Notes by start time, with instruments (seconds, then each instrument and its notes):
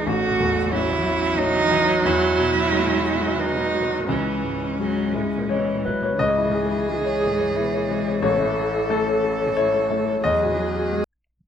Already playing: grand piano C#2 E3
0.07 grand piano A1, viola A3, cello F#4
0.40 grand piano E2
0.72 viola F#3, grand piano C#4, cello E4
1.06 grand piano E4
1.39 cello D#4, grand piano C#5
1.71 grand piano E3
2.05 grand piano E2, cello E4
2.38 grand piano B2
2.71 grand piano G#3
3.05 grand piano F#4
3.39 cello D#4, grand piano B4
3.73 grand piano F#4
4.08 grand piano C#2, viola E3, cello C#4
4.44 grand piano G#2
4.79 viola F#3, grand piano G#3
5.14 viola G#3, grand piano E4
5.49 viola E3, grand piano C#5 D#5
5.85 viola F#3, grand piano E4 B4
6.03 grand piano C#5
6.19 grand piano C#2 D#5, cello E3, viola G#4
6.37 grand piano E4
6.54 grand piano G#4
6.71 grand piano E4
6.88 grand piano G#3
7.05 grand piano C#5
7.21 grand piano G#4
7.39 grand piano C#5
7.56 grand piano E4
7.72 grand piano C#5
7.90 grand piano G#3
8.06 grand piano C#5
8.22 grand piano A1 C#5, viola A4
8.40 grand piano E4
8.57 grand piano A4
8.74 grand piano E4
8.90 grand piano A3 A4
9.07 grand piano C#5
9.24 grand piano A4
9.40 grand piano C#5
9.57 grand piano E4 C#5
9.74 grand piano C#5
9.91 grand piano A3
10.08 grand piano C#5
10.24 grand piano E2 D#5, cello F#3, viola G#4
10.42 grand piano F#4
10.58 grand piano G#4
10.76 grand piano F#4
10.92 grand piano G#3